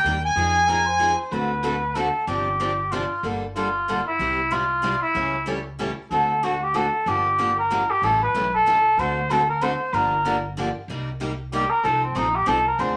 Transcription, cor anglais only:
0.36 0.70 G#4 medium
0.68 0.87 A#4 medium
0.86 1.33 C5 medium
1.32 1.97 B4 loud
1.95 2.27 A4 medium
2.27 2.93 G4 medium
2.92 3.24 F4 medium
3.57 4.03 F4 medium
4.07 4.53 E4 medium
4.52 5.02 F4 medium
5.02 5.44 E4 medium
6.11 6.45 A4 medium
6.44 6.62 F#4 medium
6.63 6.77 G4 medium
6.76 7.10 A4 medium
7.08 7.58 G4 medium
7.59 7.92 A#4 medium
7.90 8.06 G4 medium
8.04 8.22 A4 medium
8.22 8.52 B4 loud
8.55 9.01 A4 medium
8.99 9.32 C5 medium
9.31 9.49 A4 medium
9.49 9.64 A#4 medium
9.62 9.95 C5 loud
9.94 10.44 A#4 medium
11.53 11.71 G4 medium
11.70 11.86 A#4 loud
11.84 12.03 A4 medium
12.03 12.18 C4 soft
12.17 12.37 D#4 medium
12.35 12.50 G4 medium
12.48 12.66 A4 medium
12.67 12.81 A#4 medium
12.80 12.96 C5 medium

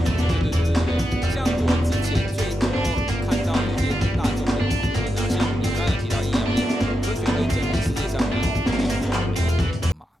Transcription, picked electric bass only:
0.06 0.37 E1 medium
0.53 0.84 E1 loud
0.88 0.97 E1 loud
1.23 1.53 E1 loud
1.58 1.88 E1 medium
1.92 2.23 G1 medium
2.39 2.70 G1 loud
2.75 2.83 G1 loud
3.09 3.40 G1 loud
3.44 3.74 G1 medium
3.78 4.09 G1 medium
4.25 4.56 G1 loud
4.60 4.69 G1 loud
4.94 5.25 G1 loud
5.30 5.60 G1 medium
5.64 5.95 G1 medium
6.11 6.42 G1 loud
6.46 6.55 G1 loud
6.80 7.11 G1 loud
7.16 7.46 G1 medium
7.50 7.81 G1 medium
7.97 8.28 G1 loud
8.33 8.41 G1 loud
8.66 8.97 G1 loud
9.02 9.32 G1 loud
9.37 9.67 E1 medium
9.83 9.92 E1 loud

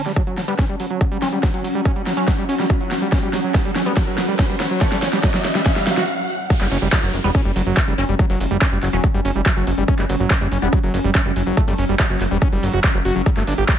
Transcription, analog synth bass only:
6.61 6.67 F#1 medium
6.71 6.78 F#1 loud
6.82 6.88 F#1 loud
7.03 7.09 F#1 medium
7.14 7.20 F#1 loud
7.24 7.30 E1 medium
7.45 7.52 F#1 medium
7.56 7.62 F#1 loud
7.66 7.73 F#1 medium
7.88 7.94 F#1 medium
7.98 8.04 F#1 loud
8.09 8.15 F#1 medium
8.30 8.36 F#1 medium
8.40 8.47 F#1 loud
8.51 8.57 F#1 medium
8.72 8.78 F#1 medium
8.83 8.89 F#1 loud
8.93 8.99 E1 medium
9.14 9.21 F#1 medium
9.25 9.31 F#1 loud
9.35 9.42 F#1 medium
9.57 9.63 F#1 medium
9.67 9.73 F#1 loud
9.78 9.84 F#1 medium
9.99 10.05 F#1 medium
10.09 10.16 F#1 loud
10.20 10.26 F#1 loud
10.41 10.47 F#1 medium
10.52 10.58 F#1 loud
10.62 10.68 E1 medium
10.83 10.90 F#1 medium
10.94 11.00 F#1 loud
11.04 11.11 F#1 loud
11.26 11.32 F#1 loud
11.36 11.42 F#1 loud
11.47 11.53 F#1 medium
11.68 11.74 F#1 medium
11.78 11.85 F#1 loud
11.89 11.95 F#1 medium
12.10 12.16 F#1 medium
12.21 12.27 F#1 loud
12.31 12.38 E1 medium
12.52 12.59 F#1 medium
12.63 12.69 F#1 loud
12.73 12.80 F#1 medium
12.95 13.01 F#1 medium
13.05 13.11 F#1 loud
13.16 13.22 F#1 medium
13.37 13.43 G1 medium
13.47 13.54 G1 loud
13.58 13.64 G1 medium

